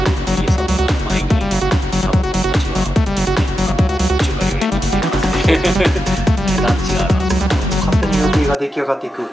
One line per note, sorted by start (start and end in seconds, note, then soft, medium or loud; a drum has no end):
0.06 0.12 F#3 medium
0.06 kick loud
0.06 snare loud
0.06 closed hi-hat medium
0.17 0.23 F#1 medium
0.17 closed hi-hat soft
0.27 0.34 F#1 loud
0.27 0.35 F#3 medium
0.27 open hi-hat loud
0.37 0.44 F#1 medium
0.37 0.41 F#3 medium
0.37 closed hi-hat medium
0.48 0.56 F#3 loud
0.48 kick loud
0.48 closed hi-hat medium
0.58 0.65 C#2 medium
0.58 0.66 F#4 medium
0.58 closed hi-hat medium
0.68 0.75 C#2 medium
0.68 0.77 F#3 medium
0.68 open hi-hat loud
0.79 0.85 C#2 medium
0.79 0.87 F#4 medium
0.79 closed hi-hat medium
0.89 kick loud
0.89 snare loud
0.89 closed hi-hat medium
0.99 1.06 F#1 medium
0.99 closed hi-hat medium
1.10 1.17 F#1 loud
1.10 1.18 F#3 medium
1.10 open hi-hat loud
1.20 1.27 F#1 medium
1.20 closed hi-hat medium
1.30 1.39 A3 loud
1.30 kick loud
1.30 closed hi-hat medium
1.41 1.48 F#1 medium
1.41 1.53 G3 medium
1.41 closed hi-hat medium
1.51 1.58 F#1 loud
1.51 1.59 F#3 medium
1.51 open hi-hat loud
1.61 1.68 F#1 medium
1.61 1.70 F#4 medium
1.61 closed hi-hat medium
1.72 1.77 F#3 medium
1.72 kick loud
1.72 snare loud
1.72 closed hi-hat medium
1.82 1.89 F#1 medium
1.82 closed hi-hat soft
1.92 1.99 F#1 loud
1.92 2.01 F#3 medium
1.92 open hi-hat loud
2.03 2.10 F#1 medium
2.03 2.06 F#3 medium
2.03 closed hi-hat medium
2.13 2.21 F#3 loud
2.13 kick loud
2.13 closed hi-hat medium
2.23 2.30 F#1 medium
2.23 2.32 F#4 medium
2.23 closed hi-hat medium
2.34 2.41 F#1 medium
2.34 2.42 F#3 medium
2.34 open hi-hat loud
2.44 2.51 F#1 medium
2.44 2.53 F#4 medium
2.44 closed hi-hat medium
2.55 kick loud
2.55 snare loud
2.55 closed hi-hat loud
2.65 2.72 F#1 medium
2.65 closed hi-hat medium
2.75 2.82 F#1 loud
2.75 2.84 F#3 medium
2.75 open hi-hat loud
2.86 2.92 F#1 medium
2.86 closed hi-hat medium
2.96 3.04 A3 loud
2.96 kick loud
2.96 closed hi-hat medium
3.06 3.13 F#1 medium
3.06 3.18 G3 medium
3.06 closed hi-hat medium
3.17 3.23 F#1 loud
3.17 3.25 F#3 medium
3.17 open hi-hat loud
3.27 3.34 F#1 medium
3.27 3.35 F#4 medium
3.27 closed hi-hat medium
3.37 3.43 F#3 medium
3.37 kick loud
3.37 snare loud
3.37 closed hi-hat medium
3.48 3.54 F#1 medium
3.48 closed hi-hat medium
3.58 3.65 F#1 loud
3.58 3.66 F#3 medium
3.58 open hi-hat loud
3.68 3.75 F#1 medium
3.68 3.72 F#3 medium
3.68 closed hi-hat medium
3.79 3.87 F#3 loud
3.79 kick loud
3.79 closed hi-hat medium
3.89 3.96 C#2 medium
3.89 3.97 F#4 medium
3.89 closed hi-hat medium
3.99 4.06 C#2 medium
3.99 4.08 F#3 medium
3.99 open hi-hat loud
4.10 4.17 C#2 loud
4.10 4.18 F#4 medium
4.10 closed hi-hat medium
4.20 kick loud
4.20 snare loud
4.20 closed hi-hat loud
4.30 4.37 F#1 medium
4.30 closed hi-hat medium
4.41 4.48 F#1 loud
4.41 4.49 F#3 medium
4.41 open hi-hat loud
4.51 4.58 F#1 medium
4.51 closed hi-hat medium
4.61 4.70 A3 loud
4.61 closed hi-hat medium
4.61 swell medium
4.72 4.79 F#1 medium
4.72 4.77 G3 medium
4.72 closed hi-hat medium
4.82 4.89 F#1 loud
4.82 open hi-hat loud
4.92 4.99 F#1 medium
4.92 5.01 G3 medium
4.92 closed hi-hat medium
5.03 5.08 E3 medium
5.03 snare medium
5.03 closed hi-hat medium
5.13 5.20 F#1 medium
5.13 snare medium
5.13 closed hi-hat medium
5.24 5.30 F#1 loud
5.24 5.32 F#3 loud
5.24 snare medium
5.24 open hi-hat loud
5.34 5.41 F#1 medium
5.34 5.42 F#4 medium
5.34 snare medium
5.34 closed hi-hat medium
5.44 8.55 F#3 medium
5.44 5.53 F#3 loud
5.44 kick loud
5.44 closed hi-hat loud
5.44 shaker medium
5.55 5.61 F#1 medium
5.55 5.63 F#4 medium
5.55 cross-stick soft
5.55 closed hi-hat medium
5.65 5.72 F#1 loud
5.65 5.73 F#3 medium
5.65 open hi-hat loud
5.65 shaker medium
5.75 5.82 F#1 medium
5.75 5.81 G3 loud
5.75 closed hi-hat medium
5.75 shaker soft
5.86 kick loud
5.86 cross-stick medium
5.86 snare loud
5.86 closed hi-hat loud
5.86 shaker medium
5.96 6.03 F#1 medium
5.96 closed hi-hat medium
5.96 shaker soft
6.06 6.13 F#1 loud
6.06 6.15 F#3 medium
6.06 cross-stick soft
6.06 open hi-hat loud
6.06 shaker medium
6.17 6.23 F#1 medium
6.17 closed hi-hat medium
6.17 shaker soft
6.27 6.35 A3 loud
6.27 kick loud
6.27 cross-stick soft
6.27 closed hi-hat medium
6.27 shaker medium
6.37 6.44 F#1 medium
6.37 6.49 G3 medium
6.37 closed hi-hat medium
6.48 6.54 F#1 loud
6.48 6.56 F#3 medium
6.48 open hi-hat loud
6.48 shaker medium
6.58 6.65 F#1 medium
6.58 6.66 F#4 medium
6.58 cross-stick medium
6.58 closed hi-hat medium
6.58 shaker soft
6.68 6.74 F#3 medium
6.68 kick loud
6.68 snare loud
6.68 closed hi-hat medium
6.68 shaker medium
6.79 6.86 F#1 medium
6.79 cross-stick soft
6.79 closed hi-hat medium
6.79 shaker soft
6.89 6.96 F#1 loud
6.89 6.97 F#3 medium
6.89 open hi-hat loud
6.89 shaker medium
6.99 7.06 F#1 medium
6.99 7.03 F#3 medium
6.99 cross-stick soft
6.99 closed hi-hat medium
6.99 shaker soft
7.10 7.18 F#3 loud
7.10 kick loud
7.10 closed hi-hat medium
7.10 shaker medium
7.20 7.27 C#2 medium
7.20 7.28 F#4 medium
7.20 closed hi-hat medium
7.30 7.37 C#2 medium
7.30 7.39 F#3 medium
7.30 cross-stick medium
7.30 open hi-hat loud
7.30 shaker loud
7.41 7.48 C#2 loud
7.41 7.46 G3 loud
7.41 closed hi-hat medium
7.41 shaker soft
7.51 kick loud
7.51 cross-stick soft
7.51 snare loud
7.51 closed hi-hat medium
7.51 shaker medium
7.61 7.68 F#1 medium
7.61 closed hi-hat medium
7.61 shaker soft
7.71 7.79 F#1 loud
7.71 7.80 F#3 medium
7.71 open hi-hat loud
7.71 shaker loud
7.82 7.89 F#1 medium
7.82 closed hi-hat medium
7.82 shaker soft
7.92 8.01 A3 loud
7.92 kick loud
7.92 closed hi-hat medium
7.92 shaker medium
8.03 8.10 F#1 medium
8.03 8.15 G3 medium
8.03 cross-stick medium
8.03 closed hi-hat medium
8.13 8.20 F#1 loud
8.13 8.21 F#3 medium
8.13 open hi-hat loud
8.13 shaker medium
8.23 8.30 F#1 medium
8.23 8.32 F#4 medium
8.23 cross-stick soft
8.23 closed hi-hat medium
8.23 shaker soft
8.33 8.39 F#3 medium
8.33 kick loud
8.33 snare loud
8.33 closed hi-hat medium
8.33 shaker medium
8.44 8.51 F#1 medium
8.44 cross-stick soft
8.44 closed hi-hat medium
8.44 shaker soft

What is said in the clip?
の家サブの前に多分僕たちはねあの中華料理に行っているはずでランチがあるはずなので。勝手に予定が出来上がっていく。